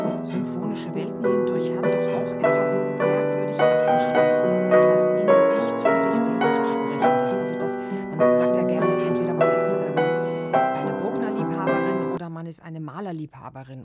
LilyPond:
<<
  \new Staff \with { instrumentName = "Grand piano" } { \time 3/4 \key e \minor \tempo 4 = 104 << { e''2 b'4 | d''4 e''4 d''4 | fis''8 g''8 fis''4 dis''4 | cis''4 e''4 fis''4 |
g''4. r8 dis''4 | d''4 e''4 fis''4 | g''4. r8 c''4 | } \\ { g'2 <fis' g'>4 | <g' b'>4 <g' b'>4 <g' b'>4 | <b' dis''>4 <b' dis''>4 <fis' b'>4 | <e' ais'>4 ais'4 ais'4 |
<b' e''>4. r8 <fis' b'>4 | <fis' g'>4 <g' b'>4 b'4 | <c'' e''>4. r8 <e' g'>4 | } >> }
  \new Staff \with { instrumentName = "Grand piano" } { \clef bass \time 3/4 \key e \minor e,8 b,8 e8 g8 b,8 e8 | e,8 b,8 d8 g8 d4 | dis,8 b,8 dis8 fis8 dis4 | cis,8 ais,8 cis8 ais8 cis4 |
b,8 g8 g'8 g8 b,8 fis8 | e,8 b,8 e8 g8 e4 | c,8 g,8 c8 e8 c4 | }
>>